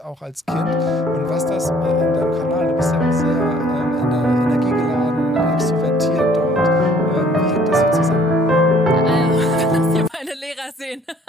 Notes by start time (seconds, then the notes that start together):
0.48 A1
0.66 C4
0.87 E4
1.07 A4
1.25 C4
1.46 E4
1.64 E2
1.84 C4
2.01 E4
2.22 A4
2.40 C4
2.61 E4
2.79 E2
3.00 B3
3.19 D4
3.40 G#4
3.60 B3
3.81 D4
4.02 B2
4.24 B3
4.46 D4
4.71 G#4
4.94 B3
5.17 D4
5.36 A1 E5
5.60 A3
5.82 C4
6.00 E4
6.18 A3 D5
6.42 C4
6.56 A1 C5
6.80 F#3
6.99 A3
7.17 D#4
7.35 F#3 D#5
7.56 A3
7.72 C2 D5
7.93 E3
8.12 A3
8.30 E4
8.49 E3 C5
8.71 A3
8.86 C3 A4
9.08 E3
9.30 A3
9.53 E4
9.71 E3
9.95 A3